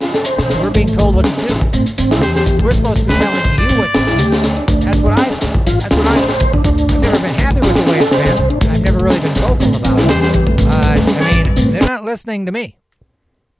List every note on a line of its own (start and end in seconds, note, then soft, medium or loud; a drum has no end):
0.01 0.13 F4 medium
0.01 snare loud
0.01 closed hi-hat medium
0.14 0.25 A4 medium
0.14 snare medium
0.14 closed hi-hat soft
0.25 0.62 C5 medium
0.25 closed hi-hat medium
0.25 closed hi-hat soft
0.38 0.48 B2 medium
0.38 snare soft
0.38 closed hi-hat soft
0.50 0.71 A1 medium
0.50 snare soft
0.50 closed hi-hat medium
0.63 0.72 D4 medium
0.63 closed hi-hat soft
0.74 1.09 A1 medium
0.74 1.23 A3 medium
0.74 kick loud
0.74 closed hi-hat medium
0.74 closed hi-hat soft
0.87 closed hi-hat soft
0.99 kick medium
0.99 closed hi-hat medium
1.13 1.22 D2 medium
1.13 closed hi-hat soft
1.24 1.30 G3 medium
1.24 snare loud
1.24 closed hi-hat medium
1.24 closed hi-hat soft
1.37 snare soft
1.49 1.60 A1 medium
1.49 snare soft
1.49 closed hi-hat medium
1.61 kick medium
1.61 closed hi-hat soft
1.73 1.84 A2 medium
1.73 1.86 C4 medium
1.73 closed hi-hat medium
1.73 closed hi-hat soft
1.86 closed hi-hat soft
1.98 2.22 A1 medium
1.98 2.10 C4 medium
1.98 closed hi-hat medium
2.11 2.22 E4 loud
2.11 snare medium
2.11 closed hi-hat soft
2.22 2.57 E2 loud
2.22 2.59 G4 medium
2.22 2.31 C5 medium
2.22 snare loud
2.22 closed hi-hat soft
2.22 closed hi-hat medium
2.36 2.43 C5 medium
2.36 snare soft
2.36 closed hi-hat soft
2.46 kick loud
2.46 closed hi-hat medium
2.59 2.69 A3 medium
2.59 kick medium
2.59 closed hi-hat soft
2.71 3.05 A1 medium
2.71 3.20 A3 medium
2.71 kick loud
2.71 closed hi-hat medium
2.71 closed hi-hat soft
2.85 closed hi-hat soft
2.96 kick medium
2.96 closed hi-hat medium
3.09 3.19 D2 medium
3.09 3.56 C5 medium
3.09 snare soft
3.09 closed hi-hat soft
3.21 3.27 G3 medium
3.21 snare loud
3.21 closed hi-hat soft
3.21 closed hi-hat medium
3.33 snare soft
3.44 3.56 A1 medium
3.44 kick medium
3.44 closed hi-hat medium
3.58 4.27 D5 medium
3.58 kick medium
3.58 closed hi-hat soft
3.69 3.81 A2 medium
3.69 3.82 C4 medium
3.69 closed hi-hat medium
3.69 closed hi-hat soft
3.94 4.19 A1 medium
3.94 4.07 C4 medium
3.94 snare loud
3.94 closed hi-hat medium
4.07 4.19 E4 loud
4.07 snare medium
4.07 closed hi-hat soft
4.18 4.53 D2 loud
4.18 4.44 G4 medium
4.18 closed hi-hat medium
4.18 closed hi-hat soft
4.32 snare soft
4.32 closed hi-hat soft
4.44 snare soft
4.44 closed hi-hat medium
4.57 4.65 D4 medium
4.57 closed hi-hat soft
4.68 5.02 D2 medium
4.68 5.16 D4 medium
4.68 kick loud
4.68 closed hi-hat medium
4.68 closed hi-hat soft
4.81 closed hi-hat soft
4.93 kick medium
4.93 closed hi-hat medium
5.06 5.15 G2 medium
5.06 closed hi-hat soft
5.17 5.23 C4 medium
5.17 snare loud
5.17 closed hi-hat medium
5.17 closed hi-hat soft
5.31 snare soft
5.41 5.53 D2 medium
5.41 snare soft
5.41 closed hi-hat medium
5.55 kick medium
5.55 closed hi-hat soft
5.67 5.77 A1 medium
5.67 5.79 F4 medium
5.67 closed hi-hat medium
5.67 closed hi-hat soft
5.80 closed hi-hat soft
5.91 6.16 D2 medium
5.91 6.04 F4 medium
5.91 snare medium
5.91 closed hi-hat medium
5.97 snare medium
5.97 closed hi-hat medium
6.04 6.15 A4 loud
6.04 snare medium
6.04 closed hi-hat medium
6.04 closed hi-hat soft
6.10 snare medium
6.10 closed hi-hat medium
6.15 6.50 A1 loud
6.15 6.52 C5 medium
6.15 snare loud
6.15 closed hi-hat medium
6.15 closed hi-hat soft
6.29 snare medium
6.29 closed hi-hat soft
6.40 kick medium
6.40 closed hi-hat medium
6.53 6.62 D4 medium
6.53 kick loud
6.53 closed hi-hat soft
6.64 6.99 D2 medium
6.64 7.13 D4 medium
6.64 kick medium
6.64 closed hi-hat medium
6.64 closed hi-hat soft
6.78 closed hi-hat soft
6.89 kick medium
6.89 closed hi-hat medium
7.02 7.12 G2 medium
7.02 snare soft
7.02 closed hi-hat soft
7.13 7.20 C4 medium
7.13 snare loud
7.13 closed hi-hat soft
7.13 closed hi-hat medium
7.27 snare soft
7.27 closed hi-hat soft
7.38 7.49 D2 medium
7.38 kick medium
7.38 closed hi-hat medium
7.51 kick medium
7.51 closed hi-hat soft
7.62 7.74 A1 medium
7.62 7.76 F4 medium
7.62 snare medium
7.62 closed hi-hat medium
7.62 closed hi-hat soft
7.75 snare loud
7.75 closed hi-hat medium
7.75 closed hi-hat soft
7.86 8.00 F4 medium
7.86 snare loud
7.86 closed hi-hat medium
8.00 8.12 A4 loud
8.00 snare medium
8.00 closed hi-hat medium
8.00 closed hi-hat soft
8.11 8.49 C5 medium
8.11 snare medium
8.11 closed hi-hat medium
8.11 closed hi-hat soft
8.25 8.35 B2 medium
8.25 snare soft
8.25 closed hi-hat soft
8.37 8.50 C2 medium
8.37 closed hi-hat medium
8.50 8.60 A1 medium
8.50 8.59 D4 medium
8.50 closed hi-hat soft
8.61 8.96 A1 medium
8.61 11.89 G3 medium
8.61 9.10 A3 medium
8.61 11.89 C4 medium
8.61 11.89 B4 medium
8.61 kick loud
8.61 closed hi-hat medium
8.61 closed hi-hat soft
8.75 closed hi-hat soft
8.86 kick medium
8.86 closed hi-hat medium
8.99 9.09 D2 medium
8.99 closed hi-hat soft
9.10 9.17 G3 medium
9.10 snare loud
9.10 closed hi-hat soft
9.10 closed hi-hat medium
9.25 snare soft
9.35 9.46 A1 medium
9.35 snare soft
9.35 closed hi-hat medium
9.48 kick medium
9.48 closed hi-hat soft
9.60 9.71 A2 medium
9.60 9.73 C4 medium
9.60 closed hi-hat soft
9.60 closed hi-hat medium
9.73 closed hi-hat soft
9.84 10.09 A1 medium
9.84 9.97 C4 medium
9.84 closed hi-hat medium
9.97 10.09 E4 loud
9.97 snare medium
9.97 closed hi-hat soft
10.09 10.43 E2 loud
10.09 10.46 G4 medium
10.09 10.18 C5 medium
10.09 snare loud
10.09 closed hi-hat medium
10.09 closed hi-hat soft
10.22 10.29 C5 medium
10.22 snare medium
10.22 closed hi-hat soft
10.34 kick medium
10.34 closed hi-hat medium
10.47 10.56 A3 medium
10.47 kick medium
10.47 closed hi-hat soft
10.58 10.92 A1 medium
10.58 11.06 A3 medium
10.58 kick loud
10.58 closed hi-hat soft
10.58 closed hi-hat medium
10.71 closed hi-hat soft
10.83 kick medium
10.83 closed hi-hat medium
10.95 11.06 D2 medium
10.95 snare soft
10.95 closed hi-hat soft
11.07 11.13 G3 medium
11.07 snare loud
11.07 closed hi-hat soft
11.07 closed hi-hat medium
11.20 11.40 D5 medium
11.20 snare soft
11.31 11.43 A1 medium
11.31 kick medium
11.31 closed hi-hat medium
11.45 kick medium
11.45 closed hi-hat soft
11.56 11.68 A2 medium
11.56 11.69 C4 medium
11.56 closed hi-hat soft
11.56 closed hi-hat medium
11.81 11.89 A1 medium
11.81 11.89 C4 medium
11.81 snare loud
11.81 closed hi-hat medium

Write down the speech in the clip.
So we're being told what to do, but we're supposed to be telling you what to do. That's what I thought. That's what I thought. I've never been happy with the way it's been, and I've never really been vocal about it. But, I mean, they're not listening to me.